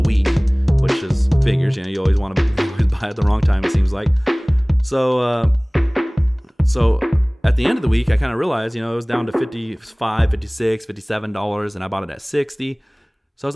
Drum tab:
HH |x-x-x-x-x---x-x-x-x-x-x-x-x-----|x-x-x-x-x---x-x-x-x-x-x-x-xxxx--|x-x-x-x-x---x-x-x-x-x-x-x-x-----|x-x-x-x-x---x-x-x-x-x-x-x-x-----|
CP |----x-----------x---------------|------------x---x---------------|----x-----------x---------------|------------x---x---------------|
SD |----o-----------o---------------|------------o---o---------------|----o-----------o---------------|------------o---o---------------|
FT |--------------------------------|--------------------------------|--------------------------------|--------------------------------|
BD |o-----o-----o-------o---o-------|------o-----o-------o-------o---|o-----o-----o-------o---o-------|------o-----o-------o-------o---|

HH |x-x-x-x-x---x-x-x-x-x-x-x-x-----|x-x-x-x-x---x-x-x-x-x-x-x-xxxx--|--------------------------------|--------------------------------|
CP |----x-----------x---------------|------------x---x---------------|x-------------------------------|--------------------------------|
SD |----o-----------o---------------|------------o---o---------------|--------------------------------|--------------------------------|
FT |--------------------------------|--------------------------------|o-------------------------------|--------------------------------|
BD |o-----o-----o-------o---o-------|--------------------------------|o-------------------------------|--------------------------------|